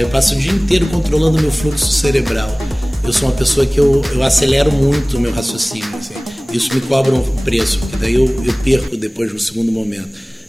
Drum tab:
HH |xxoxxxoxxxoxxxox|xxoxxxoxxxoxxxox|xxoxxxoxxxoxxxox|xxoxxxoxxxoxxxox|
CP |----x-------x---|----x-------x---|----x-------x---|----x-------x---|
SD |----------------|----------------|----------------|-------------o-o|
T2 |-o-o-o-o-o-o-o-o|-o-o-o-o-o-o-o-o|-o-o-o-o-o-o-o-o|-o-o-o-o-o-o-o-o|
BD |o---o-o-o---o---|o---o---o-o-o---|o---o-o-o---o---|----------------|

HH |xxoxxxoxxxoxxxox|
CP |----x-------x---|
SD |----------------|
T2 |-o-o-o-o-o-o-o-o|
BD |o---o-o-o---o---|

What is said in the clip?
Eu passo o dia inteiro controlando meu fluxo cerebral. Eu sou uma pessoa que eu, eu acelero muito o meu raciocínio. Assim. Isso me cobra um preço, porque daí eu, eu perco depois no segundo momento.